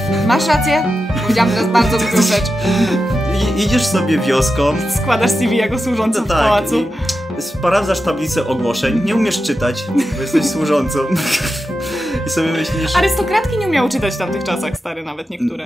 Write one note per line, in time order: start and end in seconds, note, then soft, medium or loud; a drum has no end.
0.00 0.24 G2 medium
0.00 0.27 G4 medium
0.00 0.33 D5 loud
0.07 0.23 G3 medium
0.07 0.23 C4 medium
0.07 0.24 D#4 medium
0.07 0.24 G4 medium
0.07 darbuka dum medium
0.19 darbuka dum medium
0.29 0.46 G3 medium
0.29 0.46 C4 medium
0.29 0.47 D#4 medium
0.29 0.47 G4 medium
0.29 0.53 C5 medium
0.29 darbuka tek medium
0.34 0.55 D#5 loud
0.42 darbuka tek medium
0.53 0.87 D2 loud
0.53 0.84 D5 medium
0.53 0.87 F#5 loud
0.53 darbuka dum medium
0.83 1.00 F#3 medium
0.83 1.01 A3 medium
0.83 1.01 D4 medium
0.83 1.01 F#4 medium
0.83 1.07 D#5 medium
0.83 darbuka tek medium
0.87 1.11 G5 medium
0.97 darbuka tek soft
1.09 1.54 A1 medium
1.09 1.36 A4 medium
1.09 1.35 D#5 loud
1.09 darbuka dum medium
1.24 darbuka tek soft
1.37 1.53 F#3 medium
1.37 1.53 A3 medium
1.37 1.53 D4 medium
1.37 1.53 F#4 medium
1.37 1.58 D#5 loud
1.37 darbuka tek medium
1.42 1.60 C5 medium
1.58 1.75 F#3 medium
1.58 1.75 A3 medium
1.58 1.75 D4 medium
1.58 1.75 F#4 medium
1.58 1.83 D5 medium
1.58 darbuka tek medium
1.64 1.83 A#4 medium
1.82 2.16 D2 medium
1.82 2.13 A4 loud
1.82 2.14 D#5 loud
1.82 darbuka dum medium
1.99 darbuka tek soft
2.12 2.29 F#3 medium
2.12 2.30 A3 medium
2.12 2.30 D4 medium
2.12 2.31 F#4 medium
2.12 2.37 C5 medium
2.12 2.39 D#5 medium
2.12 darbuka tek medium
2.26 darbuka tek soft
2.37 2.82 A1 medium
2.37 2.86 A4 medium
2.37 2.85 D5 loud
2.37 darbuka dum medium
2.52 darbuka tek soft
2.63 2.80 F#3 medium
2.63 2.81 A3 medium
2.63 2.81 D4 medium
2.63 2.81 F#4 medium
2.63 darbuka tek medium
2.86 3.03 F#3 medium
2.86 3.03 A3 medium
2.86 3.04 D4 medium
2.86 3.04 F#4 medium
2.86 3.10 A4 medium
2.86 3.12 C5 medium
2.86 darbuka tek medium
3.10 3.44 C2 loud
3.10 3.41 D5 loud
3.10 darbuka dum medium
3.14 3.42 G4 loud
3.27 darbuka tek soft
3.40 3.58 G3 medium
3.40 3.58 C4 medium
3.40 3.58 D#4 medium
3.40 3.59 G4 medium
3.40 3.65 D#5 medium
3.40 darbuka tek medium
3.45 3.66 C5 medium
3.55 darbuka tek soft
3.66 4.11 G2 medium
3.66 3.94 G4 medium
3.66 3.93 D5 loud
3.66 darbuka dum medium
3.81 darbuka tek soft
3.92 4.09 G3 medium
3.92 4.09 C4 medium
3.92 4.09 D#4 medium
3.92 4.10 G4 medium
3.92 4.05 C5 medium
3.92 darbuka tek medium
3.97 4.06 A4 medium
4.14 4.31 G3 medium
4.14 4.32 C4 medium
4.14 4.32 D#4 medium
4.14 4.32 G4 medium
4.14 4.38 D#5 medium
4.14 darbuka tek medium
4.19 4.39 C5 medium
4.39 4.73 C2 medium
4.39 4.69 C5 medium
4.39 4.69 D#5 loud
4.39 darbuka dum medium
4.55 darbuka tek soft
4.70 4.87 G3 medium
4.70 4.87 C4 medium
4.70 4.87 D#4 medium
4.70 4.88 G4 medium
4.70 4.93 D#5 medium
4.70 4.97 G5 medium
4.70 darbuka tek medium
4.83 darbuka tek soft
4.95 5.39 G2 medium
4.95 5.42 G4 medium
4.95 5.48 D5 medium
4.95 darbuka dum medium
5.09 darbuka tek soft
5.22 5.38 G3 medium
5.22 5.38 C4 medium
5.22 5.39 D#4 medium
5.22 5.39 G4 medium
5.22 darbuka tek medium
5.34 darbuka tek soft
5.45 5.61 G3 medium
5.45 5.61 C4 medium
5.45 5.62 D#4 medium
5.45 5.62 G4 medium
5.45 5.68 C5 medium
5.45 5.67 D#5 medium
5.45 darbuka tek medium
5.58 darbuka tek soft
5.69 6.03 F2 medium
5.69 6.03 C5 medium
5.69 darbuka dum medium
5.85 darbuka tek soft
6.00 6.17 G#3 soft
6.00 6.17 C4 soft
6.00 6.17 F4 soft
6.00 6.17 G#4 medium
6.00 darbuka tek medium
6.04 6.27 D#5 medium
6.14 darbuka tek soft
6.25 6.70 C2 medium
6.25 6.55 D5 medium
6.25 darbuka dum medium
6.39 darbuka tek soft
6.51 6.68 G#3 medium
6.51 6.68 C4 soft
6.51 6.68 F4 medium
6.51 6.69 G#4 medium
6.51 6.75 C5 medium
6.51 darbuka tek medium
6.64 darbuka tek soft
6.74 6.90 G#3 medium
6.74 6.91 C4 soft
6.74 6.91 F4 medium
6.74 6.91 G#4 medium
6.74 6.87 B4 medium
6.74 darbuka tek medium
6.98 7.33 F2 medium
6.98 7.28 C5 medium
6.98 darbuka dum medium
7.15 darbuka tek soft
7.28 7.46 G#3 medium
7.28 7.46 C4 soft
7.28 7.46 F4 medium
7.28 7.46 G#4 medium
7.28 darbuka tek medium
7.33 7.56 D5 medium
7.43 darbuka tek soft
7.54 7.99 C2 medium
7.54 8.24 C5 medium
7.54 darbuka dum medium
7.68 darbuka tek soft
7.81 7.97 G#3 medium
7.81 7.97 C4 soft
7.81 7.97 F4 medium
7.81 7.98 G#4 medium
7.81 darbuka tek medium
7.93 darbuka tek soft
8.04 8.20 G#3 medium
8.04 8.21 C4 medium
8.04 8.21 F4 medium
8.04 8.21 G#4 medium
8.04 darbuka tek medium
8.27 8.61 G2 medium
8.27 8.61 B4 medium
8.27 darbuka dum medium
8.44 darbuka tek soft
8.57 8.75 G3 medium
8.57 8.75 B3 soft
8.57 8.75 D4 medium
8.57 8.75 G4 medium
8.57 8.84 D#5 medium
8.57 darbuka tek medium
8.71 darbuka tek soft
8.83 9.27 D2 medium
8.83 9.12 D5 medium
8.83 darbuka dum medium
8.98 darbuka tek soft
9.09 9.26 G3 medium
9.09 9.26 B3 medium
9.09 9.26 D4 medium
9.09 9.27 G4 medium
9.09 9.32 C5 medium
9.09 darbuka tek medium
9.24 darbuka tek soft
9.33 9.49 G3 medium
9.33 9.49 B3 medium
9.33 9.50 D4 soft
9.33 9.50 G4 medium
9.33 9.58 B4 medium
9.33 darbuka tek medium
9.57 9.90 G2 medium
9.57 9.66 C5 medium
9.57 darbuka dum medium
9.65 9.73 D5 medium
9.73 9.89 C5 medium
9.87 10.04 G3 medium
9.87 10.04 B3 soft
9.87 10.05 D4 soft
9.87 10.05 G4 medium
9.87 10.11 B4 medium
9.87 darbuka tek medium
10.00 darbuka tek soft
10.11 10.56 D2 medium
10.11 10.81 D5 medium
10.11 darbuka dum medium
10.27 darbuka tek soft
10.38 10.55 G3 medium
10.38 10.55 B3 soft
10.38 10.56 D4 medium
10.38 10.56 G4 medium
10.38 darbuka tek medium
10.51 darbuka tek soft
10.61 10.78 G3 medium
10.61 10.78 B3 soft
10.61 10.78 D4 soft
10.61 10.78 G4 medium
10.61 darbuka tek medium
10.73 darbuka tek soft
10.84 11.19 F2 medium
10.84 11.15 C5 medium
10.84 darbuka dum medium
11.01 darbuka tek soft
11.16 11.33 G#3 medium
11.16 11.34 C4 soft
11.16 11.34 F4 medium
11.16 11.34 G#4 medium
11.16 11.42 D#5 medium
11.16 darbuka tek medium
11.28 darbuka tek soft
11.41 11.85 C2 medium
11.41 11.70 D5 medium
11.41 darbuka dum medium
11.56 darbuka tek soft
11.68 11.85 G#3 medium
11.68 11.85 C4 medium
11.68 11.85 F4 medium
11.68 11.85 G#4 medium
11.68 11.92 C5 medium
11.81 darbuka tek soft
11.90 12.07 G#3 medium
11.90 12.07 C4 soft
11.90 12.08 F4 medium
11.90 12.08 G#4 medium
11.90 12.15 B4 medium
11.90 darbuka tek medium
12.12 12.47 F2 medium
12.12 12.43 C5 medium
12.12 darbuka dum medium
12.32 darbuka tek soft
12.45 12.62 G#3 medium
12.45 12.63 C4 medium
12.45 12.63 F4 soft
12.45 12.63 G#4 medium
12.45 12.70 D5 medium
12.45 darbuka tek medium
12.60 darbuka tek soft
12.67 13.13 C2 medium
12.67 13.44 C5 medium
12.72 darbuka dum medium
12.85 darbuka tek soft
12.96 13.13 G#3 medium
12.96 13.13 C4 medium
12.96 13.14 F4 medium
12.96 13.14 G#4 medium
12.96 darbuka tek medium
13.12 darbuka tek soft
13.20 13.36 G#3 medium
13.20 13.36 C4 medium
13.20 13.37 F4 medium
13.20 13.37 G#4 medium
13.20 darbuka tek medium
13.41 13.77 G2 medium
13.41 13.75 B4 medium
13.41 darbuka dum medium
13.62 darbuka tek soft
13.73 13.92 G3 medium
13.73 13.92 B3 medium
13.73 13.92 D4 medium
13.73 13.92 G4 medium
13.73 13.99 D#5 medium
13.73 darbuka tek medium
13.88 darbuka tek soft
13.97 14.43 D2 medium
13.97 14.27 D5 medium
13.97 darbuka dum medium
14.14 darbuka tek soft
14.26 14.42 G3 medium
14.26 14.43 B3 medium
14.26 14.43 D4 medium
14.26 14.43 G4 medium
14.26 14.48 C5 medium
14.26 darbuka tek medium
14.39 darbuka tek soft
14.48 14.65 G3 medium
14.48 14.65 B3 medium
14.48 14.65 D4 medium
14.48 14.65 G4 medium
14.48 14.70 B4 medium
14.48 darbuka tek medium
14.72 14.76 F2 medium
14.72 14.76 D5 medium
14.72 darbuka dum medium